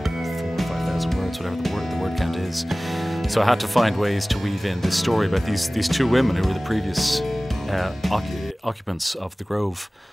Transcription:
0.05 E2 A4 B4 F#5, kick, ride
0.25 G#4
0.32 E5, ride
0.58 B1 E3 G#3 B3 E4, snare, ride
0.85 ride
1.11 C#2 B2, kick, ride
1.38 muted fretless electric bass stroke, ride
1.65 D#2 G#3 B3 E4, snare, ride
1.91 ride
2.18 E2, kick, ride
2.45 ride
2.70 F#2 E3 G#3 B3 E4 G#4 B4 E5, snare, ride
2.98 ride
3.24 F#2 G#2, kick, ride
3.51 ride
3.77 G#2 B2, snare, ride
4.04 muted fretless electric bass stroke, ride
4.30 A2, kick, crash
4.57 ride
4.83 F#2 E3 A3 C#4 E4, snare, ride
5.11 ride
5.37 E2, kick, ride
5.64 ride
5.89 C#2 E3 A3 C#4 E4, snare, ride
6.18 ride
6.43 D2 D3, kick, ride
6.71 ride
6.96 B1 D3 A3 D4 F#4, snare, ride
7.24 ride
7.50 C#2 G#2, kick, ride
7.77 ride
8.03 D2 F#2, snare, ride
8.30 ride

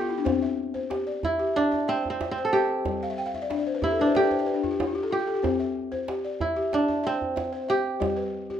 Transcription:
Already playing: B3 D4 E4 G4
0.01 F4
0.10 E4
0.18 D4
0.25 C4 C5, djembe slap, djembe tone, djembe bass
0.42 E5
0.74 C5, djembe tone
0.90 G4, djembe slap
1.07 D5
1.23 E4, djembe tone, djembe bass
1.39 G4
1.56 D4, djembe slap
1.71 E5, djembe tone
1.88 C4 E5, djembe slap
2.05 djembe bass
2.10 C4
2.21 E5, djembe slap, djembe tone
2.31 C4
2.38 C5
2.45 A4
2.53 G4 E5, djembe slap
2.85 G3, djembe slap, djembe tone, djembe bass
3.02 F5, djembe slap
3.10 E5
3.18 G5
3.26 F5
3.34 E5, djembe tone
3.42 D5
3.50 D4 E5, djembe slap
3.59 D5
3.67 C5
3.75 B4
3.82 E4 G4, djembe tone, djembe bass
3.91 A4
3.99 D4 B4
4.06 C5
4.15 G4 A4, djembe slap
4.23 B4
4.31 C5, djembe tone
4.39 D5
4.47 B4, djembe slap
4.54 D4
4.63 F4, djembe bass
4.71 G4
4.80 E4, djembe slap, djembe tone
4.87 F4
4.95 G4
5.03 A4
5.11 F4 G4
5.19 G4
5.27 A4
5.35 G4
5.43 C4 C5, djembe slap, djembe tone, djembe bass
5.59 E5
5.92 C5, djembe tone
6.08 G4, djembe slap
6.24 D5
6.41 E4, djembe tone, djembe bass
6.56 G4
6.73 D4, djembe slap
6.88 E5, djembe tone
7.04 C4 E5, djembe slap
7.22 djembe bass
7.36 E5, djembe slap, djembe tone
7.52 C5
7.68 G4 E5, djembe slap
8.00 G3 G4, djembe slap, djembe tone, djembe bass
8.17 B4
8.50 G4, djembe tone

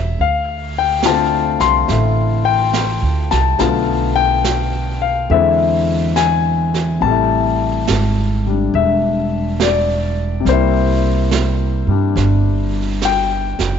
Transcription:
Already playing: E1 C#3 G3 A3 F4 E5
0.19 D2 F5, brush sweep
0.78 G5
1.03 D3 A3 C4 F4 A5, snare, hi-hat pedal
1.60 C2 C6, snare
1.88 A1 A3 E4, brush sweep, snare
2.45 G5
2.73 snare, hi-hat pedal
3.02 D2
3.31 C2 A5, snare
3.59 B1 D3 A3 B3 F4 A5, brush sweep, snare
4.16 G5
4.44 snare, hi-hat pedal
5.02 F5
5.29 E2 D3 G#3 C4 E4 E5, brush sweep
6.16 G#5, snare, hi-hat pedal
6.74 snare
7.00 A1 C3 G3 A5, brush sweep
7.07 A3 E4
7.87 G#1, snare, hi-hat pedal
8.46 G3 D4
8.73 E1 E5, brush sweep
9.60 D5, snare, hi-hat pedal
10.40 C3
10.45 C2 G3 A#3, brush sweep, snare
10.49 E4 C5
11.31 snare, hi-hat pedal
11.87 G2 G3 D4
12.16 G1, brush sweep, snare
13.02 G5, snare, hi-hat pedal
13.59 F#1, snare

